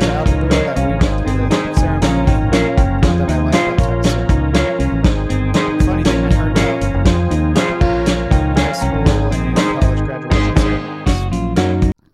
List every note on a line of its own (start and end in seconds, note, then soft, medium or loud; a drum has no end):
0.00 0.19 A#1 medium
0.00 0.47 A#2 medium
0.00 0.99 F3 medium
0.00 1.00 C#4 medium
0.00 0.35 F4 medium
0.00 0.36 A#4 medium
0.00 1.00 A#4 medium
0.00 0.36 C#5 medium
0.00 snare loud
0.00 closed hi-hat medium
0.26 0.59 C#2 loud
0.26 0.46 D#4 medium
0.26 kick medium
0.26 closed hi-hat medium
0.50 0.63 A#4 medium
0.50 0.75 C5 medium
0.50 0.64 C#5 medium
0.50 0.75 D#5 medium
0.50 0.64 F5 medium
0.50 snare loud
0.50 closed hi-hat loud
0.76 0.88 C2 medium
0.76 0.97 C#4 medium
0.76 1.25 C#5 medium
0.76 1.24 F5 medium
0.76 closed hi-hat medium
0.89 1.00 A1 medium
0.99 1.23 G#1 loud
0.99 1.73 G#2 medium
0.99 2.01 D#3 medium
0.99 2.01 C4 medium
0.99 1.29 D#4 medium
0.99 2.00 G#4 medium
0.99 1.29 G#4 medium
0.99 1.30 C5 medium
0.99 kick loud
0.99 snare loud
0.99 closed hi-hat medium
1.26 1.48 G1 medium
1.26 1.47 C4 medium
1.26 closed hi-hat medium
1.51 1.64 D#4 medium
1.51 1.79 D#4 medium
1.51 1.99 D#4 medium
1.51 1.65 G#4 medium
1.51 1.80 G#4 medium
1.51 1.65 C5 medium
1.51 1.80 C5 loud
1.51 snare loud
1.51 closed hi-hat loud
1.65 muted fingered electric bass stroke soft
1.76 1.99 F1 medium
1.76 2.01 G#5 medium
1.76 kick medium
1.76 closed hi-hat medium
2.01 2.24 A#1 loud
2.01 2.74 A#2 medium
2.01 5.02 F3 medium
2.01 3.02 C#4 medium
2.01 2.23 C#4 medium
2.01 2.30 F4 medium
2.01 2.30 A#4 medium
2.01 3.03 A#4 medium
2.01 2.30 C#5 medium
2.01 2.26 A#5 medium
2.01 snare loud
2.01 closed hi-hat loud
2.27 2.49 G#1 medium
2.27 2.48 D#4 medium
2.27 2.51 G5 medium
2.27 kick medium
2.27 closed hi-hat medium
2.52 2.63 A#1 medium
2.52 3.00 C#4 medium
2.52 2.80 F4 medium
2.52 2.65 A#4 medium
2.52 2.81 A#4 medium
2.52 2.66 C#5 medium
2.52 2.81 C#5 medium
2.52 2.76 F5 medium
2.52 2.66 F5 medium
2.52 snare loud
2.52 closed hi-hat loud
2.77 3.00 F#1 medium
2.77 3.01 G5 medium
2.77 kick medium
2.77 closed hi-hat medium
3.02 3.25 F2 loud
3.02 3.78 C4 medium
3.02 3.31 F4 medium
3.02 3.31 G#4 medium
3.02 3.78 G#4 medium
3.02 3.31 C5 medium
3.02 kick loud
3.02 snare loud
3.02 closed hi-hat medium
3.28 3.50 D#2 medium
3.28 3.48 D#4 medium
3.28 closed hi-hat medium
3.52 3.76 F4 medium
3.52 4.01 F4 medium
3.52 3.66 G#4 medium
3.52 3.79 G#4 medium
3.52 3.66 C5 loud
3.52 3.79 C5 loud
3.52 3.67 F5 loud
3.52 snare loud
3.52 closed hi-hat loud
3.66 muted fingered electric bass stroke soft
3.77 4.23 A#1 medium
3.77 4.50 A#2 medium
3.77 5.03 C#4 medium
3.77 4.39 F4 medium
3.77 4.39 A#4 medium
3.77 5.04 A#4 medium
3.77 4.40 C#5 loud
3.77 kick loud
3.77 closed hi-hat medium
4.04 snare loud
4.04 closed hi-hat medium
4.29 4.62 C#2 medium
4.29 4.50 D#4 medium
4.29 kick medium
4.29 closed hi-hat medium
4.53 4.81 F4 medium
4.53 4.67 A#4 medium
4.53 4.82 A#4 medium
4.53 4.67 C#5 medium
4.53 4.82 C#5 loud
4.53 4.68 F5 medium
4.53 snare loud
4.53 closed hi-hat loud
4.79 4.91 C2 medium
4.79 5.00 C#4 medium
4.79 closed hi-hat medium
4.92 5.03 A1 medium
5.03 5.27 G#1 loud
5.03 5.76 G#2 medium
5.03 6.04 D#3 medium
5.03 6.04 C4 medium
5.03 5.32 D#4 medium
5.03 6.04 G#4 medium
5.03 5.32 G#4 medium
5.03 5.33 C5 medium
5.03 kick loud
5.03 snare loud
5.03 closed hi-hat medium
5.29 5.52 G1 medium
5.29 5.50 C4 medium
5.29 closed hi-hat medium
5.54 5.82 D#4 medium
5.54 5.68 D#4 medium
5.54 6.02 D#4 medium
5.54 5.83 G#4 medium
5.54 5.68 G#4 medium
5.54 5.83 C5 loud
5.54 5.69 C5 medium
5.54 snare loud
5.54 closed hi-hat loud
5.68 muted fingered electric bass stroke soft
5.80 6.02 F1 medium
5.80 kick medium
5.80 closed hi-hat medium
6.04 6.27 A#1 loud
6.04 6.77 A#2 medium
6.04 7.05 F3 medium
6.04 6.26 C#4 medium
6.04 7.05 C#4 medium
6.04 6.32 F4 medium
6.04 6.33 A#4 medium
6.04 7.06 A#4 medium
6.04 6.33 C#5 medium
6.04 snare loud
6.04 closed hi-hat loud
6.31 6.64 G#1 medium
6.31 6.51 D#4 medium
6.31 kick medium
6.31 closed hi-hat medium
6.54 7.03 C#4 medium
6.54 6.83 F4 medium
6.54 6.83 A#4 medium
6.54 6.68 A#4 medium
6.54 6.83 C#5 medium
6.54 6.69 C#5 medium
6.54 6.69 F5 medium
6.54 snare loud
6.54 closed hi-hat loud
6.81 6.92 G1 loud
6.81 closed hi-hat medium
6.94 7.05 F#1 loud
7.05 7.28 F2 loud
7.05 9.05 F3 medium
7.05 7.81 C4 medium
7.05 7.33 F4 medium
7.05 7.34 G#4 medium
7.05 7.82 G#4 medium
7.05 7.34 C5 medium
7.05 kick loud
7.05 snare loud
7.05 closed hi-hat medium
7.31 7.53 D#2 medium
7.31 7.51 D#4 medium
7.31 closed hi-hat medium
7.55 8.03 F4 medium
7.55 7.79 F4 medium
7.55 7.68 G#4 medium
7.55 7.81 G#4 medium
7.55 7.69 C5 medium
7.55 7.82 C5 loud
7.55 7.69 F5 medium
7.55 snare loud
7.55 closed hi-hat loud
7.69 muted fingered electric bass stroke soft
7.81 8.25 A#1 medium
7.81 8.52 A#2 medium
7.81 9.06 C#4 medium
7.81 8.41 F4 medium
7.81 8.41 A#4 medium
7.81 9.05 A#4 medium
7.81 8.42 C#5 medium
7.81 kick loud
7.81 crash medium
8.06 snare loud
8.06 closed hi-hat loud
8.30 8.64 C#2 medium
8.30 8.51 D#4 medium
8.30 8.56 D#5 medium
8.30 8.55 G5 medium
8.30 kick medium
8.30 closed hi-hat medium
8.56 8.69 A#4 medium
8.56 8.69 C#5 medium
8.56 8.80 F5 medium
8.56 8.70 F5 medium
8.56 8.80 G#5 medium
8.56 snare loud
8.56 closed hi-hat loud
8.81 8.93 C2 medium
8.81 9.02 C#4 medium
8.81 9.29 G5 medium
8.81 9.29 A#5 medium
8.81 closed hi-hat medium
8.94 9.05 A1 medium
9.05 9.28 G#1 loud
9.05 9.77 G#2 medium
9.05 11.04 D#3 medium
9.05 11.04 C4 medium
9.05 9.33 D#4 medium
9.05 9.34 G#4 medium
9.05 11.05 G#4 medium
9.05 9.34 C5 medium
9.05 kick loud
9.05 snare loud
9.05 closed hi-hat loud
9.31 9.54 A#1 medium
9.31 9.52 C4 medium
9.31 closed hi-hat medium
9.55 9.84 D#4 medium
9.55 9.69 D#4 medium
9.55 10.04 D#4 medium
9.55 9.84 G#4 medium
9.55 9.70 G#4 medium
9.55 9.84 C5 loud
9.55 9.70 C5 loud
9.55 snare loud
9.55 closed hi-hat loud
9.70 muted fingered electric bass stroke soft
9.81 10.04 G#1 medium
9.81 kick medium
9.81 closed hi-hat medium
10.30 10.49 G#1 loud
10.30 10.49 G#2 loud
10.30 10.48 D#4 loud
10.30 10.48 D#4 medium
10.30 10.49 G#4 loud
10.30 10.49 G#4 medium
10.30 10.49 C5 loud
10.30 kick loud
10.30 snare medium
10.30 crash medium
10.56 10.74 G#1 loud
10.56 10.73 D#4 loud
10.56 10.74 G#4 loud
10.56 10.74 G#4 medium
10.56 10.74 C5 medium
10.56 10.74 C5 loud
10.56 kick loud
10.56 snare loud
10.56 crash medium
11.06 11.29 F#1 medium
11.06 11.27 F#4 medium
11.06 kick medium
11.06 snare loud
11.06 closed hi-hat medium
11.31 11.54 A#1 medium
11.31 11.92 F#3 soft
11.31 11.92 A#3 soft
11.31 11.92 C#4 medium
11.31 11.52 F4 medium
11.31 closed hi-hat medium
11.56 11.90 F#2 loud
11.56 11.92 D#4 medium
11.56 11.92 F#4 medium
11.56 11.70 A#4 medium
11.56 11.70 C#5 medium
11.56 11.71 F#5 medium
11.56 snare loud
11.56 closed hi-hat medium
11.82 kick medium
11.82 closed hi-hat medium